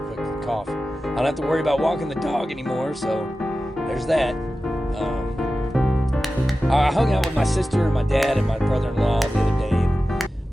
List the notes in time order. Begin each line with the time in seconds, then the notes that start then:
0.17 D#3 C4 G#4
0.67 D#3 C4 G#4
1.03 D#3 C4 G#4
1.42 D#3 C4 G#4
1.78 F3 G#3 G4
2.16 F3 G#3 G4
2.65 F3 G#3 G4
3.02 F3 G#3 G4
3.40 F3 G#3 G4
3.76 D3 A#3 F4
4.14 D3 A#3 F4
4.64 D3 A#3 F4
5.00 D3 A#3 F4
5.38 D3 A#3 F4
5.74 C2 D#3 C4 G4
6.13 D#3 C4 D4
6.24 finger snap
6.37 C2
6.49 finger snap
6.62 C2 D#3 C4 F4
6.99 C2 D#3 C4 G4
7.24 finger snap
7.37 A1 D#3 C4 G4
7.73 G#1 D#3 C4 G#4
8.11 D#3 C4 G#4
8.23 finger snap
8.36 G#1
8.60 G#1 D#3 C4 G#4
8.97 G#1 D#3 C4 G#4
9.22 finger snap
9.35 G#1 D#3 C4 G4
9.71 F1 F3 G#3 G4
10.09 F3 G#3 G4
10.21 finger snap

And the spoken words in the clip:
quick, cough. I don't have to worry about walking the dog anymore, so there's that. Um, I hung out with my sister and my dad and my brother in law the other day, and